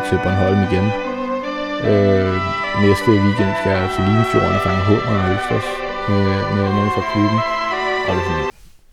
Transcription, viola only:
0.00 0.26 D4 soft
0.25 0.67 B3 soft
0.65 1.06 D4 soft
1.05 1.44 B3 soft
1.44 1.86 D4 soft
1.85 2.26 B3 soft
2.27 2.65 E5 medium
2.64 3.03 D5 soft
3.01 3.76 B4 soft
3.74 5.19 E5 medium
5.18 5.91 D5 soft
5.89 6.66 B4 soft
6.67 7.39 C5 soft
7.38 7.74 E5 soft
7.73 8.09 D5 soft
8.07 8.50 C5 soft

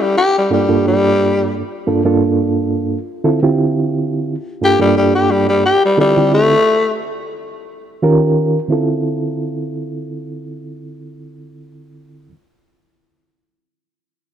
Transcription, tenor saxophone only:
0.01 0.16 G3 medium
0.18 0.35 G4 loud
0.38 0.51 G3 medium
0.53 0.85 G3 medium
0.87 1.53 G3 loud
4.64 4.80 G4 loud
4.81 4.95 G3 medium
4.97 5.13 G3 medium
5.15 5.32 G4 medium
5.31 5.47 G3 medium
5.49 5.63 G3 medium
5.65 5.82 G4 medium
5.85 5.98 G3 medium
6.00 6.32 G3 medium
6.34 6.99 A3 loud

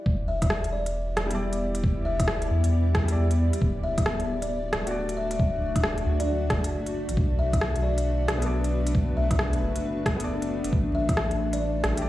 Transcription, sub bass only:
0.06 1.16 E1 loud
1.17 2.49 E1 loud
2.51 3.52 E2 loud
3.61 4.72 D1 loud
4.73 6.05 D1 loud
6.06 6.50 D2 loud
6.50 7.07 F#1 loud
7.09 7.17 A1 medium
7.17 8.27 B1 loud
8.28 9.60 B1 loud
9.62 10.63 F#1 loud
10.73 11.83 A1 loud
11.84 12.09 A1 loud

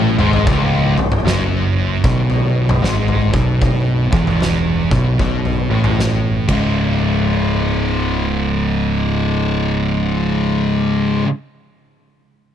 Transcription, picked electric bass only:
0.00 0.15 A1 medium
0.18 0.44 G#1 loud
0.47 0.94 C#1 medium
0.98 1.23 C#1 medium
1.24 1.99 F#1 medium
2.04 2.78 B1 medium
2.82 3.29 G#1 medium
3.34 4.08 B1 medium
4.12 4.87 E1 medium
4.91 5.17 B1 medium
5.20 5.67 B1 medium
5.70 6.45 A1 medium
6.49 11.21 C#1 medium

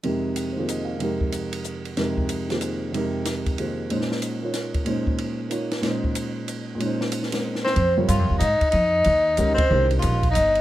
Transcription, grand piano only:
0.03 0.97 F2 soft
0.03 0.98 C3 soft
0.03 0.99 G#3 soft
0.03 1.00 D#4 soft
0.03 1.01 G4 soft
0.03 1.01 A#4 soft
0.52 0.58 C5 soft
0.57 1.00 D#3 soft
0.57 1.00 A#3 soft
0.57 1.01 F4 soft
0.57 1.01 G#4 soft
0.57 1.01 C5 soft
0.69 0.93 D#5 soft
0.85 1.07 F5 soft
0.99 1.95 F2 soft
0.99 1.96 C3 soft
0.99 1.96 G#3 soft
0.99 1.96 D#4 soft
0.99 1.96 G4 soft
1.04 1.97 A#4 soft
1.97 2.91 F2 soft
1.97 2.92 C3 soft
1.97 2.93 G#3 soft
1.97 2.94 D#4 soft
1.97 2.94 G4 soft
1.97 2.94 A#4 medium
2.49 2.93 D#3 soft
2.49 2.94 A#3 soft
2.49 2.94 F4 soft
2.49 2.95 G#4 soft
2.49 2.95 C5 soft
2.92 3.90 F2 soft
2.92 3.90 C3 soft
2.92 3.90 G#3 soft
2.92 3.90 D#4 soft
2.96 3.92 G4 soft
2.96 3.92 A#4 medium
3.58 3.90 D#3 soft
3.58 3.91 A#3 soft
3.58 3.91 F4 soft
3.58 3.91 G#4 soft
3.58 3.91 C5 soft
3.91 4.84 A#2 soft
3.91 4.85 G#3 soft
3.91 4.86 C#4 soft
3.91 4.42 D#4 soft
3.91 4.88 C5 soft
4.42 4.87 A#3 soft
4.42 4.87 D#4 soft
4.42 4.87 F4 soft
4.42 4.88 C#5 soft
4.85 5.80 A#2 soft
4.85 5.81 G#3 soft
4.85 5.82 C#4 soft
4.85 5.49 D#4 soft
4.90 5.85 C5 medium
5.49 5.83 A#3 soft
5.49 5.83 D#4 soft
5.49 5.84 F4 soft
5.49 5.84 C#5 soft
5.81 6.74 A#2 soft
5.81 6.76 G#3 soft
5.81 6.79 C#4 soft
5.81 6.81 D#4 soft
5.86 6.82 C5 medium
6.75 7.74 A#2 soft
6.75 7.30 G#3 soft
6.80 7.77 C#4 soft
6.80 7.78 D#4 soft
6.86 7.80 C5 medium
7.32 7.76 G#3 soft
7.32 7.77 C4 soft
7.32 7.78 A#4 soft
7.97 8.39 C3 soft
7.97 8.39 G3 medium
7.97 8.39 F4 soft
7.97 8.39 A#4 soft
7.97 8.39 C#5 medium
9.38 9.57 D#3 medium
9.38 9.57 G#3 medium
9.38 9.57 C#4 medium
9.38 9.57 G4 soft
9.38 9.57 A#4 medium
9.70 10.19 D#3 soft
9.70 10.19 G#3 soft
9.70 10.19 C#4 soft
9.70 10.19 G4 soft
9.70 10.19 A#4 medium

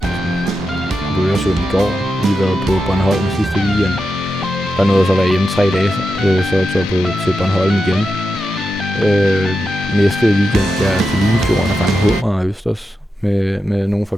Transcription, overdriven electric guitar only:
0.02 0.89 F2 medium
0.02 0.89 C3 medium
0.02 0.91 F3 medium
0.90 1.55 D3 medium
0.90 1.56 A3 medium
0.90 1.57 D4 medium
1.56 2.65 C3 medium
1.56 2.66 G3 medium
1.56 2.67 C4 medium
2.66 2.87 C3 medium
2.66 2.88 G3 medium
2.66 2.87 C4 medium
2.88 3.32 C3 medium
2.88 3.32 G3 medium
2.88 3.31 C4 medium
10.55 10.99 F2 medium
10.55 10.99 C3 loud
10.55 10.78 F3 loud
10.55 10.77 A3 loud
10.55 10.76 C4 loud
10.77 11.22 F3 medium
10.77 11.20 A3 medium
10.77 11.19 C4 medium
11.20 11.65 F3 medium
11.20 11.64 A3 medium
11.20 11.62 C4 medium
11.64 11.85 F3 medium
11.64 11.86 A3 medium
11.64 11.87 C4 medium
11.85 12.23 F2 loud
11.85 12.23 C3 loud
11.85 12.09 F3 loud
11.85 12.09 A3 medium
11.85 12.07 C4 loud
12.08 12.23 F3 medium
12.08 12.23 A3 medium
12.08 12.23 C4 medium

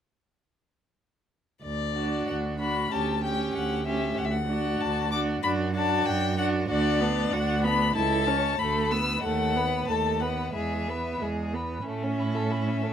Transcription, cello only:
1.63 2.20 D2 soft
2.27 2.84 D2 soft
2.91 3.47 D2 soft
3.55 4.11 D2 soft
4.18 4.73 D2 soft
4.81 5.36 D2 soft
5.42 5.98 F#2 medium
6.07 6.63 F#2 medium
6.69 7.25 D2 medium
7.32 7.88 D2 medium
7.96 8.52 C#2 medium
8.60 9.16 D2 medium
9.23 9.80 D#2 medium
9.88 10.46 D#2 soft
10.54 11.13 E2 soft
11.20 11.78 E2 soft
11.86 12.93 A2 soft

